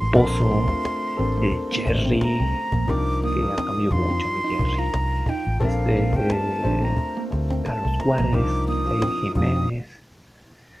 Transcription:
Already playing: upright piano F3 D4 D#4 A#4, flute C6
0.02 fingered electric bass A1
0.15 fingered electric bass A#1, upright piano C4 D4 A4 A#4, clean electric guitar C4, flute C6, cajon bass
0.51 clean electric guitar A#3
0.68 upright piano A3 C4 D4 F4, cajon bass
0.85 muted clean electric guitar stroke, cajon slap
1.17 fingered electric bass A1, upright piano C4 D4 A4 A#4, clean electric guitar C4, cajon slap
1.38 clean electric guitar A3
1.51 cajon bass
1.72 clean electric guitar A#3
1.85 fingered electric bass A1, upright piano A3 C4 C#4 C5, muted clean electric guitar stroke, cajon bass
1.93 upright piano D4
2.05 clean electric guitar C4
2.21 flute A#5, muted fingered electric bass stroke, cajon slap
2.40 fingered electric bass C2, clean electric guitar C4
2.54 muted clean electric guitar stroke, cajon slap
2.72 fingered electric bass A#1, clean electric guitar A#3, cajon bass
2.87 fingered electric bass C2, upright piano F3 D4 D#4 A#4, clean electric guitar C4, flute D6, cajon bass
3.23 clean electric guitar A#3, flute D#6, cajon slap
3.40 upright piano F3 D4 D#4 A#4
3.58 clean electric guitar C4, cajon slap
3.90 fingered electric bass F2, upright piano F3 D4 D#4 F4, flute C6, muted clean electric guitar stroke, cajon bass
4.10 clean electric guitar C4
4.25 cajon slap
4.44 clean electric guitar D#4
4.58 fingered electric bass C2, upright piano F3 D4 D#4 A#4, muted clean electric guitar stroke, cajon bass
4.78 clean electric guitar F4, flute A#5
4.94 fingered electric bass C2, cajon slap
5.26 clean electric guitar D#4, flute G5, cajon bass
5.47 fingered electric bass A1
5.60 fingered electric bass A#1, upright piano C4 D4 A4 A#4, clean electric guitar C4, flute F5, cajon bass
5.95 clean electric guitar A#3, cajon slap
6.13 upright piano A3 C4 D4 F4, flute G5, cajon bass
6.30 flute A5, muted clean electric guitar stroke, cajon slap
6.62 fingered electric bass A#1, upright piano A3 C4 D4 C5, clean electric guitar D4, cajon slap
6.82 clean electric guitar C4, flute A#5
6.97 cajon bass, cajon slap
7.17 clean electric guitar A#3
7.31 fingered electric bass D2, upright piano A3 C4 D4 C5, muted clean electric guitar stroke, cajon slap
7.50 clean electric guitar C4, cajon slap
7.66 flute A5, muted fingered electric bass stroke, cajon slap
7.85 fingered electric bass C2, clean electric guitar A3
8.00 flute A#5, muted clean electric guitar stroke, cajon slap
8.18 fingered electric bass A#1, clean electric guitar A#3, cajon slap
8.33 fingered electric bass C2, upright piano F3 D4 D#4 A#4, clean electric guitar C4, flute D6, cajon bass
8.68 clean electric guitar A#3, flute D#6
8.85 upright piano F3 D4 D#4 F4
9.02 clean electric guitar C4, cajon slap
9.35 fingered electric bass F2, upright piano F3 D4 D#4 F4, flute D#6, muted clean electric guitar stroke, cajon bass
9.56 clean electric guitar C4

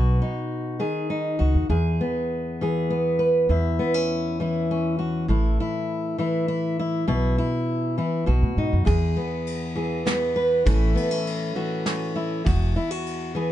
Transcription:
Already playing: upright bass B1, steel-string acoustic guitar B2 F#4
0.22 steel-string acoustic guitar D#4
0.80 steel-string acoustic guitar D#3 G#4
1.10 steel-string acoustic guitar D#4
1.39 upright bass C#2, steel-string acoustic guitar F#4
1.55 upright bass D#2
1.70 upright bass E2, steel-string acoustic guitar E2 G#4
2.01 steel-string acoustic guitar B3
2.61 steel-string acoustic guitar E3 G#4
2.90 steel-string acoustic guitar B3
3.19 steel-string acoustic guitar B4
3.49 upright bass E2, steel-string acoustic guitar E2 E4
3.79 steel-string acoustic guitar B3
3.94 steel-string acoustic guitar C#4
4.40 steel-string acoustic guitar E3 E4
4.71 steel-string acoustic guitar C#4
4.99 steel-string acoustic guitar F#4
5.28 upright bass A1, steel-string acoustic guitar A2 E4
5.60 steel-string acoustic guitar E4
6.18 steel-string acoustic guitar E3 E4
6.48 steel-string acoustic guitar E4
6.79 steel-string acoustic guitar E4
7.08 upright bass B1, steel-string acoustic guitar B2 E4
7.38 steel-string acoustic guitar E4
7.98 steel-string acoustic guitar E3 E4
8.26 upright bass B1, steel-string acoustic guitar B2 F#4
8.43 upright bass A2
8.57 upright bass G#2, steel-string acoustic guitar D#4
8.73 upright bass F#2
8.85 steel-string acoustic guitar E2 G#4, upright bass E2, kick, ride
9.17 steel-string acoustic guitar B3
9.47 ride
9.75 steel-string acoustic guitar E3 G#4
10.06 steel-string acoustic guitar B3, snare, ride
10.36 steel-string acoustic guitar B4
10.65 upright bass A1, steel-string acoustic guitar A2 E3 A3 C#4 E4, kick, ride
10.96 steel-string acoustic guitar B3, ride
11.11 steel-string acoustic guitar C#4
11.27 ride
11.55 steel-string acoustic guitar E3 F#4
11.86 steel-string acoustic guitar C#4, snare, ride
12.16 steel-string acoustic guitar E4
12.45 upright bass E1, steel-string acoustic guitar E2 F#4, kick, ride
12.76 steel-string acoustic guitar E4
12.91 steel-string acoustic guitar F#4
13.07 ride
13.35 steel-string acoustic guitar E3 G#4

